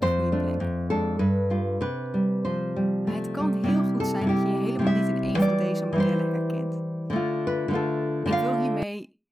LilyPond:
\new Staff \with { instrumentName = "Nylon-string guitar" } { \time 3/4 \key c \major \tempo 4 = 104 << { c''4. a'8 b'4 | b'4 c''4 r4 | r8 a'8 g'4 e''4 | d''4 c''2 |
r8 b'8 a'4 f''4 | } \\ { f,8 <a d'>8 f,8 <aes d'>8 g,8 <g f'>8 | c8 g8 f8 g8 a8 g8 | <c g e'>4 <c g e'>4 <c g e'>4 | <e g e'>4 <e g e'>2 |
<d a f'>4 <d a f'>4 <d a f'>4 | } >> }